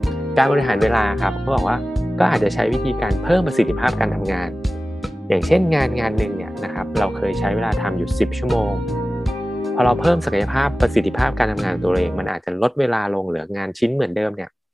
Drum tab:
HH |xxxxxxxx|xxxxxxxx|xxxxxxxx|xxxxxxxx|
SD |--r---r-|--r--rr-|--r---r-|--r---r-|
BD |o---oo--|o---o---|o---oo--|o---oo--|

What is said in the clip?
การบริหารเวลาครับเขาบอกว่าก็อาจจะใช้วิธีการเพิ่มประสิทธิภาพการทำงาน อย่างเช่นงานงานหนึ่งเนี่ยนะครับเราเคยใช้เวลาทำอยู่ 10 ชั่วโมง พอเราเพิ่มศักยภาพประสิทธิภาพการทำงานตัวเอง มันอาจจะลดเวลาลงเหลืองานชิ้นเหมือนเดิมเนี่ย